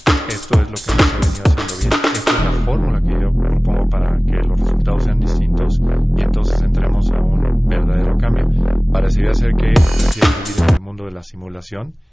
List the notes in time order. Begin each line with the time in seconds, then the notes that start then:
0.07 kick, snare, closed hi-hat, cabasa
0.30 open hi-hat, cabasa
0.43 closed hi-hat, cabasa
0.53 kick, closed hi-hat, cabasa
0.76 open hi-hat, cabasa
0.89 A1, snare, closed hi-hat, cabasa
0.99 kick, snare, closed hi-hat, cabasa
1.22 kick, open hi-hat, cabasa
1.35 closed hi-hat, cabasa
1.45 kick, closed hi-hat, cabasa
1.58 snare
1.68 open hi-hat, cabasa
1.81 A1, closed hi-hat, cabasa
1.92 snare, closed hi-hat, cabasa
2.04 snare
2.15 open hi-hat, cabasa
2.27 snare, open hi-hat, cabasa
2.38 E1
9.76 E1, kick, closed hi-hat, crash, cabasa
9.99 open hi-hat, cabasa
10.12 closed hi-hat, cabasa
10.22 kick, snare, closed hi-hat, cabasa
10.45 open hi-hat, cabasa
10.58 E2, closed hi-hat, cabasa
10.68 kick, closed hi-hat, cabasa